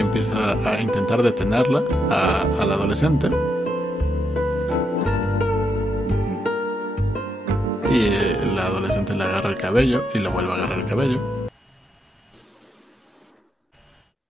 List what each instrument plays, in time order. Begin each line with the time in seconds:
Already playing: upright bass A1, tine electric piano G3 B3 C4 E4 A4, nylon-string guitar A4
0.51 upright bass A1, nylon-string guitar G4
0.88 nylon-string guitar B4
1.39 upright bass A1
1.58 nylon-string guitar B4
1.89 upright bass D2, tine electric piano F3 C4 D4 E4 A4
2.23 upright bass D2, tine electric piano F3 C4 D4
2.27 tine electric piano E4 A4, nylon-string guitar A4
2.43 upright bass D2
3.30 upright bass D2, nylon-string guitar B4
3.66 nylon-string guitar C5
4.00 upright bass D2
4.36 nylon-string guitar B4
4.68 tine electric piano F3 C4 D4 E4 A4
4.98 tine electric piano G3, nylon-string guitar C5
5.03 upright bass G1, tine electric piano A#3 D4 F4, nylon-string guitar A#4
5.08 tine electric piano A5
5.23 upright bass G1
5.41 nylon-string guitar A4
6.09 upright bass G1, nylon-string guitar G4
6.46 nylon-string guitar A#4
6.97 upright bass G1
7.15 nylon-string guitar C5
7.47 upright bass G1, tine electric piano G3 A#3 D4 F4 A4
7.80 upright bass A#1, tine electric piano G#3 A#3 C#4
7.85 tine electric piano F4 A#4, nylon-string guitar A#4
8.02 upright bass A#1
8.20 nylon-string guitar G#4
8.88 upright bass A#1, nylon-string guitar D#5
9.24 nylon-string guitar C#5
9.77 upright bass A#1
9.94 nylon-string guitar C#5
10.26 upright bass A#1, tine electric piano G#3 A#3 C#4 F4 A#4
10.59 upright bass A1, tine electric piano G3 A3 C4
10.64 tine electric piano E4 A4, nylon-string guitar C5
10.82 upright bass A1
10.99 nylon-string guitar B4